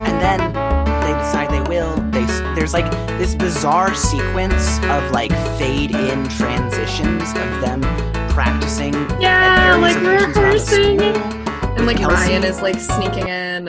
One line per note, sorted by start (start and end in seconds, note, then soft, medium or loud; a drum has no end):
0.00 0.17 A1 medium
0.00 0.17 A2 medium
0.00 0.17 A3 medium
0.00 0.17 A4 medium
0.07 0.23 C#4 loud
0.07 high bongo medium
0.07 high conga loud
0.23 0.67 A1 loud
0.23 0.49 C#3 medium
0.23 0.49 C#4 medium
0.23 0.31 D4 medium
0.23 0.49 E4 medium
0.23 high bongo soft
0.23 high conga soft
0.23 low conga medium
0.39 0.46 E4 loud
0.39 high bongo medium
0.39 high conga soft
0.39 low conga medium
0.54 0.80 C#3 medium
0.54 0.80 C#4 medium
0.54 0.88 C#4 loud
0.54 0.80 E4 medium
0.54 high bongo soft
0.54 high conga soft
0.71 1.44 D2 medium
0.71 high bongo soft
0.71 low bongo medium
0.71 high conga soft
0.86 0.99 A2 medium
0.86 0.99 A3 medium
0.86 1.97 D4 loud
0.86 0.99 A4 medium
0.86 high bongo soft
0.86 high conga medium
1.02 1.28 A2 medium
1.02 1.28 A3 medium
1.02 1.29 A4 medium
1.02 high bongo medium
1.02 high conga soft
1.18 high conga soft
1.34 1.47 C#3 medium
1.34 1.47 C#4 medium
1.34 1.47 D4 medium
1.34 high bongo medium
1.34 high conga medium
1.49 1.79 D2 medium
1.49 1.75 D3 medium
1.49 1.76 D4 medium
1.49 1.75 C#5 medium
1.49 high bongo soft
1.49 high conga soft
1.66 high bongo medium
1.66 high conga soft
1.81 1.96 C#2 medium
1.81 2.07 D3 medium
1.81 2.07 C#4 medium
1.81 2.08 D4 medium
1.81 high bongo soft
1.81 high conga soft
1.97 2.71 D2 medium
1.97 high bongo soft
1.97 low bongo medium
1.97 high conga medium
2.13 2.26 A2 medium
2.13 2.26 A3 medium
2.13 2.26 A4 medium
2.13 high bongo soft
2.13 high conga medium
2.29 2.54 F#3 medium
2.29 cowbell loud
2.44 2.70 C#3 medium
2.44 2.71 C#4 medium
2.44 2.71 C#5 medium
2.44 high conga soft
2.60 cowbell medium
2.60 high conga medium
2.76 3.21 A1 medium
2.76 2.93 D3 medium
2.76 3.02 E3 medium
2.76 3.02 E4 medium
2.76 3.03 E5 medium
2.76 cowbell medium
2.76 high conga soft
2.76 low conga medium
2.92 cowbell loud
2.92 high conga soft
2.92 low conga medium
3.07 3.25 E3 medium
3.07 3.34 A3 medium
3.07 3.34 A4 medium
3.07 3.34 A5 medium
3.07 cowbell medium
3.07 high conga soft
3.24 3.98 D2 medium
3.24 cowbell medium
3.24 high conga soft
3.40 3.65 C#3 medium
3.40 3.53 D3 medium
3.40 3.53 D4 medium
3.40 3.53 D5 medium
3.40 cowbell medium
3.40 high conga medium
3.55 3.81 A2 medium
3.55 3.82 A3 medium
3.55 3.82 A4 medium
3.55 cowbell loud
3.55 high conga soft
3.71 cowbell medium
3.71 high conga soft
3.87 4.00 C#3 medium
3.87 4.04 D3 medium
3.87 4.00 C#4 medium
3.87 4.00 C#5 medium
3.87 cowbell medium
3.87 high conga medium
4.03 4.47 G1 loud
4.03 4.29 B3 medium
4.03 4.29 B4 medium
4.03 4.29 B5 medium
4.03 cowbell medium
4.03 high conga soft
4.18 4.35 F#3 medium
4.18 cowbell loud
4.18 high conga soft
4.35 4.48 F#3 medium
4.35 4.48 F#4 medium
4.35 4.48 F#5 medium
4.35 high conga soft
4.50 5.24 D2 medium
4.50 4.64 D3 medium
4.50 4.66 F#3 medium
4.50 4.64 D4 medium
4.50 4.64 D5 medium
4.50 cowbell medium
4.50 high conga medium
4.66 4.92 A2 medium
4.66 4.92 A3 medium
4.66 4.93 A4 loud
4.66 cowbell medium
4.82 5.07 F#3 medium
4.82 cowbell loud
4.82 high conga soft
4.98 5.24 C#3 medium
4.98 5.24 C#4 medium
4.98 5.24 C#5 medium
4.98 high conga soft
5.14 cowbell medium
5.14 high conga loud
5.30 5.74 A1 loud
5.30 5.47 D3 medium
5.30 5.56 E3 medium
5.30 5.56 E4 medium
5.30 5.56 E5 medium
5.30 cowbell medium
5.30 high conga soft
5.30 low conga medium
5.46 cowbell loud
5.61 5.78 E3 medium
5.61 5.87 A3 medium
5.61 5.87 A4 medium
5.61 5.88 A5 medium
5.61 cowbell medium
5.61 high conga soft
5.77 6.51 D2 medium
5.77 cowbell medium
5.77 high conga soft
5.93 6.18 C#3 medium
5.93 6.06 D3 medium
5.93 6.06 D4 medium
5.93 6.07 D5 medium
5.93 cowbell medium
5.93 high conga medium
6.09 6.35 A2 medium
6.09 6.35 A3 medium
6.09 6.35 A4 medium
6.09 cowbell loud
6.09 high conga soft
6.25 cowbell medium
6.25 high conga soft
6.40 6.54 C#3 medium
6.40 6.57 D3 medium
6.40 6.54 C#4 medium
6.40 6.54 C#5 medium
6.40 cowbell medium
6.40 high conga medium
6.56 7.01 G1 loud
6.56 6.82 B3 medium
6.56 6.82 B4 medium
6.56 6.83 B5 medium
6.56 cowbell medium
6.56 high conga soft
6.72 6.88 F#3 medium
6.72 cowbell loud
6.72 high conga soft
6.88 7.01 F#3 medium
6.88 7.01 F#4 medium
6.88 7.01 F#5 medium
6.88 high conga soft
7.03 7.77 D2 medium
7.03 7.17 D3 medium
7.03 7.21 F#3 medium
7.03 7.17 D4 medium
7.03 7.17 D5 medium
7.03 cowbell medium
7.03 high conga medium
7.20 7.46 A2 medium
7.20 7.46 A3 medium
7.20 7.46 A4 medium
7.20 cowbell medium
7.35 7.61 F#3 medium
7.35 cowbell loud
7.35 high conga soft
7.51 7.77 C#3 medium
7.51 7.77 C#4 medium
7.51 7.78 C#5 medium
7.51 high conga soft
7.66 cowbell medium
7.66 high conga medium
7.82 8.27 A1 medium
7.82 7.99 D3 medium
7.82 8.09 E3 medium
7.82 8.09 E4 medium
7.82 8.09 E5 medium
7.82 cowbell medium
7.82 high conga soft
7.82 low conga medium
7.98 cowbell loud
7.98 high conga soft
8.14 8.30 E3 medium
8.14 8.40 A3 medium
8.14 8.40 A4 medium
8.14 8.41 A5 medium
8.14 cowbell medium
8.14 high conga soft
8.30 9.04 D2 medium
8.30 cowbell medium
8.30 high conga soft
8.46 8.71 C#3 medium
8.46 8.59 D3 medium
8.46 8.59 D4 medium
8.46 8.59 D5 medium
8.46 cowbell medium
8.46 high conga medium
8.62 8.88 A2 medium
8.62 8.88 A3 medium
8.62 8.88 A4 medium
8.62 cowbell loud
8.77 cowbell medium
8.77 high conga soft
8.93 9.07 C#3 medium
8.93 9.09 D3 medium
8.93 9.07 C#4 medium
8.93 9.07 C#5 medium
8.93 cowbell medium
8.93 high conga loud
9.09 9.53 G1 loud
9.09 9.36 B3 medium
9.09 9.36 B4 medium
9.09 9.36 B5 medium
9.09 cowbell medium
9.09 high conga soft
9.24 9.41 F#3 medium
9.24 cowbell loud
9.24 high conga soft
9.41 9.54 F#3 medium
9.41 9.54 F#4 medium
9.41 9.54 F#5 medium
9.41 high conga soft
9.56 10.30 D2 medium
9.56 9.70 D3 medium
9.56 9.73 F#3 medium
9.56 9.70 D4 medium
9.56 9.70 D5 medium
9.56 cowbell medium
9.56 high conga medium
9.72 9.99 A2 medium
9.72 9.99 A3 medium
9.72 9.99 A4 loud
9.72 cowbell medium
9.88 10.13 F#3 medium
9.88 cowbell loud
9.88 high conga soft
10.04 10.30 C#3 medium
10.04 10.30 C#4 medium
10.04 10.30 C#5 medium
10.04 high conga soft
10.20 cowbell medium
10.20 high conga loud
10.35 10.80 A1 loud
10.35 10.52 D3 medium
10.35 10.61 E3 medium
10.35 10.62 E4 medium
10.35 10.62 E5 medium
10.35 cowbell medium
10.35 high conga soft
10.35 low conga medium
10.52 cowbell loud
10.52 high conga soft
10.67 10.84 E3 medium
10.67 10.93 A3 medium
10.67 10.93 A4 medium
10.67 10.93 A5 medium
10.67 cowbell medium
10.67 high conga soft
10.83 11.57 D2 medium
10.83 cowbell medium
10.83 high conga soft
10.98 11.24 C#3 medium
10.98 11.12 D3 medium
10.98 11.12 D4 medium
10.98 11.12 D5 medium
10.98 cowbell medium
10.98 high conga medium
11.14 11.40 A2 medium
11.14 11.41 A3 medium
11.14 11.41 A4 medium
11.14 cowbell loud
11.14 high conga soft
11.31 cowbell medium
11.31 high conga soft
11.46 11.59 C#3 medium
11.46 11.63 D3 medium
11.46 11.59 C#4 medium
11.46 11.60 C#5 medium
11.46 cowbell medium
11.46 high bongo medium
11.46 high conga medium
11.61 12.07 G1 loud
11.61 11.88 B3 medium
11.61 11.88 B4 medium
11.61 11.88 B5 medium
11.61 cowbell medium
11.61 high bongo medium
11.61 high conga soft
11.78 11.95 F#3 medium
11.78 cowbell loud
11.78 low bongo medium
11.78 high conga soft
11.94 12.07 F#3 medium
11.94 12.07 F#4 medium
11.94 12.07 F#5 medium
11.94 low bongo medium
11.94 high conga loud
12.09 12.84 D2 medium
12.09 12.23 D3 medium
12.09 12.27 F#3 medium
12.09 12.23 D4 medium
12.09 12.23 D5 medium
12.09 cowbell medium
12.09 high conga medium
12.26 12.39 A2 medium
12.26 12.39 A3 medium
12.26 12.39 A4 medium
12.26 cowbell medium
12.26 low bongo medium
12.26 low conga medium
12.41 12.62 E3 medium
12.41 12.63 F#3 medium
12.41 12.63 C#4 medium
12.41 cowbell loud
12.41 high conga soft
12.58 12.87 F4 medium
12.58 12.87 F5 medium
12.58 high conga soft
12.73 cowbell medium
12.73 high conga medium
12.89 13.26 A1 loud
12.89 13.05 F#4 medium
12.89 13.05 C#5 medium
12.89 13.05 D5 medium
12.89 13.04 F#5 loud
12.89 cowbell medium
12.89 high conga soft
12.89 low conga medium
13.05 13.26 C#3 medium
13.05 13.26 G3 medium
13.05 13.26 B3 medium
13.05 13.21 F4 medium
13.05 13.20 F5 medium
13.05 cowbell loud
13.05 high conga soft
13.21 13.26 E4 medium
13.21 13.26 A4 medium
13.21 13.26 C#5 medium
13.21 13.26 E5 medium
13.21 cowbell medium
13.21 high conga soft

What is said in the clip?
And then they decide they will. They there's like this bizarre sequence of like fade in transitions of them practicing at various like locations around the rehearsing. school. And like Ryan is like sneaking in.